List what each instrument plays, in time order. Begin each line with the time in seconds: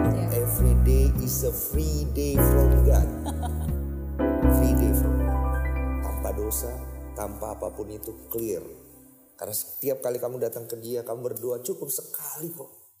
0.04 upright bass A1
0.59 upright bass B1
1.15 upright bass C2
1.55 muted upright bass stroke
1.74 upright bass C#2
2.35 upright bass B1, grand piano C#4 D#4 F4 G#4 B4
3.00 upright bass D#2
3.68 upright bass C#2
4.19 grand piano C4 D4 E4 G4 B4
4.42 upright bass C2, grand piano C3 C4 D4 E4 B4
5.19 grand piano D5
5.27 grand piano G5
5.34 grand piano B5
5.44 grand piano D6
5.54 grand piano G6
5.65 grand piano B6
5.76 grand piano D7